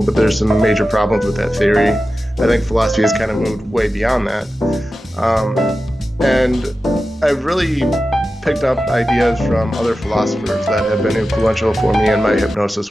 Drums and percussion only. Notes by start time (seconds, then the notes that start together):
0.15 snare
0.27 closed hi-hat
0.47 open hi-hat
0.59 open hi-hat
0.90 closed hi-hat
1.23 open hi-hat
1.54 closed hi-hat
1.74 open hi-hat
1.86 open hi-hat
2.17 closed hi-hat
2.37 open hi-hat
2.49 open hi-hat
2.69 kick
2.81 closed hi-hat
3.13 open hi-hat
3.45 closed hi-hat
3.77 open hi-hat
4.09 closed hi-hat
4.29 open hi-hat
4.41 open hi-hat
4.73 closed hi-hat
4.92 snare, open hi-hat
5.05 open hi-hat
5.37 closed hi-hat
5.56 open hi-hat
5.69 open hi-hat
5.88 kick
6.01 closed hi-hat
6.21 snare, open hi-hat
6.32 open hi-hat
6.52 snare
6.64 closed hi-hat
6.84 open hi-hat
6.96 open hi-hat
7.28 closed hi-hat
7.48 open hi-hat
7.60 open hi-hat
7.92 closed hi-hat
8.24 open hi-hat
8.56 closed hi-hat
8.87 open hi-hat
9.19 snare
9.30 mid tom
9.40 mid tom
9.51 high tom
9.62 high tom
9.72 snare
9.83 snare
10.02 kick, crash
10.46 hi-hat pedal, ride
10.66 ride
10.78 ride
11.10 hi-hat pedal, ride
11.30 kick, ride
11.74 hi-hat pedal, ride
11.94 ride
12.06 ride
12.38 hi-hat pedal, ride
12.48 snare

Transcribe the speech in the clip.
But there's some major problems with that theory. I think philosophy has kind of moved way beyond that, um, and I've really picked up ideas from other philosophers that have been influential for me in my hypnosis